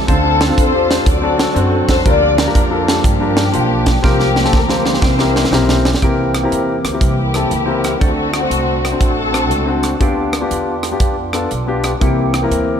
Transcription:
0.07 upright bass D2, grand piano D3 C4 D4 F4 A4, tonewheel organ C4 D4 F4 A4, string section C4 F4 A4, kick, closed hi-hat
0.41 snare, closed hi-hat
0.48 grand piano C4 D4 F4 A4
0.58 upright bass E2, string section F4 A4 C5, kick, closed hi-hat
0.73 grand piano C4 D4 F4 G4
0.91 snare, closed hi-hat
1.04 upright bass D2, grand piano D3, tonewheel organ F3 C4 D4 A4, string section F#4 A4, kick, closed hi-hat
1.09 tonewheel organ F#3, string section D5
1.22 grand piano C4 D4 F#4 A4
1.40 snare, closed hi-hat
1.54 upright bass F#2, grand piano C4 D4 F#4 C5, closed hi-hat
1.89 upright bass E2, string section C5, kick, snare, closed hi-hat
2.04 upright bass D2, grand piano D3 D4 F4 G4 A#4, tonewheel organ F3 A#3 D4 G4, string section F4 A#4 D5, kick, closed hi-hat
2.38 string section F4 G4 A#4, snare, closed hi-hat
2.46 grand piano D4 F4 G4 A#4
2.55 upright bass F2, kick, closed hi-hat
2.70 grand piano D4 F4 G4 A4
2.88 string section A4, snare, closed hi-hat
3.04 upright bass G2, string section A#3 G4, kick, closed hi-hat
3.20 grand piano D4 F4 G4 A#4
3.37 snare, closed hi-hat
3.52 upright bass B1, grand piano D4 F4 G4 C5, closed hi-hat
3.86 kick, snare, closed hi-hat
4.03 upright bass C2, grand piano C3 C4 F4 G4 A#4, tonewheel organ F3 A#3 C4 G4, string section A#3 G4, kick, snare
4.20 snare
4.36 snare
4.44 grand piano C4 F4 G4 A4, snare
4.53 upright bass D2, string section A#4, kick, snare
4.68 grand piano C4 F4 G4 C5, snare
4.86 string section E4 G4 C5, snare
4.94 snare
5.02 upright bass C2, grand piano C3, tonewheel organ E3 A#3 C4 G4, kick, snare
5.19 grand piano C4 E4 G4 A#4, snare
5.36 snare
5.44 snare
5.51 upright bass B1, grand piano C4 E4 G4 A#4, snare
5.69 snare
5.85 snare
5.94 snare
6.02 upright bass C2, grand piano C3 C4 E4 G4 A#4, tonewheel organ E3 A#3 C4 G4, kick, closed hi-hat
6.34 cross-stick, closed hi-hat
6.43 grand piano C4 E4 G4 A#4
6.51 upright bass E2, closed hi-hat
6.84 upright bass D2, cross-stick, closed hi-hat
6.93 grand piano C4 E4 G4 A#4
7.01 upright bass C2, string section A#3 E4 G4, kick, closed hi-hat
7.34 grand piano C4 E4 G4 A4, cross-stick, closed hi-hat
7.51 upright bass C#2, closed hi-hat
7.66 grand piano C4 E4 G4 A#4
7.84 cross-stick, closed hi-hat
7.99 upright bass D2, grand piano D3 C4 D4 F#4 A4, string section A3 C4 F#4, tonewheel organ A3 C4 D4 F#4, kick, closed hi-hat
8.33 cross-stick, closed hi-hat
8.40 grand piano C4 D4 F#4 C5
8.50 upright bass C2, closed hi-hat
8.85 cross-stick, closed hi-hat
8.92 grand piano C4 D4 F#4 C5
9.01 upright bass A1, string section C4 F#4 A4, kick, closed hi-hat
9.32 grand piano C4 D4 F#4 A4, cross-stick, closed hi-hat
9.50 upright bass C#2, closed hi-hat
9.66 grand piano C4 D4 F#4 C5
9.83 cross-stick, closed hi-hat
10.00 upright bass D2, grand piano D3 B3 D4 F4 G4, tonewheel organ A3 D4 F4 G4, kick, closed hi-hat
10.09 tonewheel organ B3
10.33 cross-stick, closed hi-hat
10.41 grand piano B3 D4 F4 G4
10.51 upright bass E2, closed hi-hat
10.83 cross-stick, closed hi-hat
10.91 grand piano B3 D4 F4 G4
11.00 upright bass F2, kick, closed hi-hat
11.33 grand piano B3 D4 F4 A4, cross-stick, closed hi-hat
11.51 upright bass B1, closed hi-hat
11.67 grand piano B3 D4 F4 G4
11.84 cross-stick, closed hi-hat
12.00 upright bass C2, grand piano C3 A#3 C4 E4 G4, tonewheel organ E3 A#3 C4 F#4, kick, closed hi-hat
12.07 tonewheel organ G4
12.34 cross-stick, closed hi-hat
12.42 grand piano A#3 C4 E4 A#4
12.51 upright bass D2, closed hi-hat

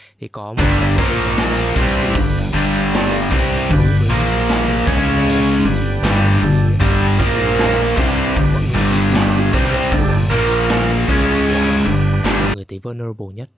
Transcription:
0.58 fingered electric bass G1, overdriven electric guitar G2 D3 G3, tonewheel organ D4 G4 B4, kick, open hi-hat
0.98 fingered electric bass A#1, overdriven electric guitar A#2 F3 A#3, tonewheel organ A#3 F4 A#4, kick
1.37 snare, open hi-hat
1.76 fingered electric bass C2, overdriven electric guitar C3 G3 C4, tonewheel organ D4 G4 B4, kick
2.15 fingered electric bass G1, overdriven electric guitar G2 D3, kick, open hi-hat
2.53 fingered electric bass G1, overdriven electric guitar G2 D3 G3, tonewheel organ D4 G4 B4
2.94 tonewheel organ D4 G4 D5, snare, open hi-hat
3.31 fingered electric bass C2, overdriven electric guitar C3 G3 C4, tonewheel organ D4 G4 B4, kick
3.70 fingered electric bass G1, overdriven electric guitar G2 D3, tonewheel organ D4 G4 B4, kick, open hi-hat
4.09 fingered electric bass A#1, overdriven electric guitar A#2 F3 A#3, tonewheel organ A#3 F4 A#4
4.49 snare, open hi-hat
4.86 fingered electric bass C#2, overdriven electric guitar C#3 G#3 C#4, tonewheel organ C#4 G#4 C#5, kick
5.27 open hi-hat
5.64 fingered electric bass G1, overdriven electric guitar G2 D3, tonewheel organ D4 G4 B4
6.02 fingered electric bass G1, overdriven electric guitar G2 D3 G3, snare, open hi-hat
6.40 fingered electric bass G1, overdriven electric guitar G2 D3, tonewheel organ D4 G4 A4
6.79 fingered electric bass G1, overdriven electric guitar G2 D3 G3, tonewheel organ D4 G4 A4, kick, open hi-hat
7.18 fingered electric bass A#1, overdriven electric guitar A#2 F3 A#3, tonewheel organ A#3 F4 A#4, kick
7.58 snare, open hi-hat
7.95 fingered electric bass C2, overdriven electric guitar C3 G3 C4, tonewheel organ D4 G4 B4, kick
8.36 fingered electric bass G1, overdriven electric guitar G2 D3, kick, open hi-hat
8.74 fingered electric bass G1, overdriven electric guitar G2 D3 G3, tonewheel organ D4 G4 B4
9.12 tonewheel organ D4 G4 B4, snare, open hi-hat
9.52 fingered electric bass C2, overdriven electric guitar C3 G3 C4, tonewheel organ D4 G4 B4, kick
9.90 fingered electric bass G1, overdriven electric guitar G2 D3, tonewheel organ D4 G4 A4, kick, open hi-hat
10.29 fingered electric bass A#1, overdriven electric guitar A#2 F3 A#3, tonewheel organ A#3 F4 A#4
10.69 snare, open hi-hat
11.07 fingered electric bass C#2, overdriven electric guitar C#3 G#3 C#4, tonewheel organ C#4 G#4 C#5, kick
11.47 open hi-hat
11.84 fingered electric bass G1, overdriven electric guitar G2 D3, tonewheel organ D4 G4 B4
12.24 fingered electric bass G1, overdriven electric guitar G2 D3 G3, snare, open hi-hat

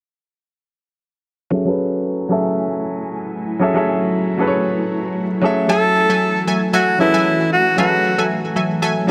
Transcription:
1.50 grand piano F#3 C#4 G#4 A4 E5, ambient pad F#3 A3 E4 G#5
1.65 grand piano F#3 C#4 G#4 A4 B4
2.29 grand piano F#3 C#4 G#4 A4 E5
3.59 grand piano F#3 C#4 G#4 A4 E5, ambient pad F#4
3.74 grand piano F#3 C#4 G#4 A4 E5
4.37 grand piano F#3 C#4 G#4 A4 B4
4.47 grand piano C#5
5.41 grand piano F#3 C#4 G#4 A4 E5
5.68 ambient pad E3 F#3 A3 F#4, grand piano F#3 C#4 A4 E5 G#5, synth pluck F#3 A4 E5 G#5, alto saxophone A4
6.09 synth pluck F#3 A4 E5 G#5
6.47 synth pluck F#3 A4 E5 G#5
6.73 synth pluck F#3 A4 E5 G#5, alto saxophone F#4
6.98 grand piano F#3 C#4 G#4 A4 B4, alto saxophone E4
7.14 synth pluck F#3 A4 E5 G#5
7.52 alto saxophone F#4
7.77 grand piano F#3 C#4 G#4 A4 B4, synth pluck F#3 A4 E5 G#5, alto saxophone F#4, ambient pad G#5
8.18 synth pluck F#3 A4 E5 G#5
8.56 synth pluck F#3 A4 E5 G#5
8.82 synth pluck F#3 A4 E5 G#5
9.07 grand piano F#3

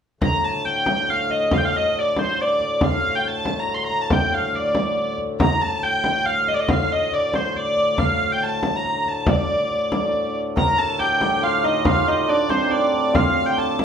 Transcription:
0.21 harmonium D2 A2, hurdy-gurdy A#5, frame drum
0.44 hurdy-gurdy A5
0.65 hurdy-gurdy G5, frame drum
0.86 frame drum
1.09 hurdy-gurdy F5, frame drum
1.30 hurdy-gurdy D#5, frame drum
1.51 hurdy-gurdy F5, frame drum
1.58 hurdy-gurdy G5
1.65 hurdy-gurdy F5
1.76 hurdy-gurdy D#5
1.95 hurdy-gurdy D5, frame drum
2.16 hurdy-gurdy C5, frame drum
2.38 hurdy-gurdy D5, frame drum
2.60 frame drum
2.81 hurdy-gurdy F5, frame drum
3.15 hurdy-gurdy G5
3.24 hurdy-gurdy A5, frame drum
3.45 frame drum
3.59 hurdy-gurdy A#5
3.68 hurdy-gurdy A#5, frame drum
3.74 hurdy-gurdy C6
3.84 hurdy-gurdy A#5
3.89 frame drum
4.01 hurdy-gurdy A5
4.10 hurdy-gurdy G5, frame drum
4.32 hurdy-gurdy F5, frame drum
4.54 hurdy-gurdy D5, frame drum
4.75 frame drum
5.18 frame drum
5.40 harmonium D2 A2, hurdy-gurdy A#5, frame drum
5.61 hurdy-gurdy A5
5.83 hurdy-gurdy G5, frame drum
6.04 frame drum
6.26 hurdy-gurdy F5, frame drum
6.47 hurdy-gurdy D#5, frame drum
6.54 hurdy-gurdy D5
6.59 hurdy-gurdy D#5
6.68 hurdy-gurdy F5, frame drum
6.92 hurdy-gurdy D#5
7.12 hurdy-gurdy D5, frame drum
7.34 hurdy-gurdy C5, frame drum
7.55 hurdy-gurdy D5, frame drum
7.77 frame drum
7.98 hurdy-gurdy F5, frame drum
8.32 hurdy-gurdy G5
8.42 hurdy-gurdy A5, frame drum
8.63 frame drum
8.76 hurdy-gurdy A#5
8.84 hurdy-gurdy A#5, frame drum
9.06 hurdy-gurdy A5, frame drum
9.26 hurdy-gurdy D5, frame drum
9.49 frame drum
9.71 frame drum
9.92 frame drum
10.14 frame drum
10.56 harmonium D2 A2, hammered dulcimer A#4, hurdy-gurdy A#5, frame drum
10.78 hammered dulcimer A4, hurdy-gurdy A5
10.99 hammered dulcimer G4, hurdy-gurdy G5, frame drum
11.21 hammered dulcimer G4, frame drum
11.43 hammered dulcimer F4, hurdy-gurdy F5, frame drum
11.63 hammered dulcimer D#4, hurdy-gurdy D#5, frame drum
11.85 hammered dulcimer F4, hurdy-gurdy F5, frame drum
12.07 hammered dulcimer D#4, hurdy-gurdy D#5
12.28 hammered dulcimer D4, hurdy-gurdy D5, frame drum
12.49 hammered dulcimer C4, hurdy-gurdy C5, frame drum
12.64 hammered dulcimer D#4
12.71 hammered dulcimer D4, hurdy-gurdy D5, frame drum
12.93 frame drum
13.13 hammered dulcimer F4, hurdy-gurdy F5, frame drum
13.46 hurdy-gurdy G5
13.57 hammered dulcimer A4, hurdy-gurdy A5, frame drum
13.79 frame drum

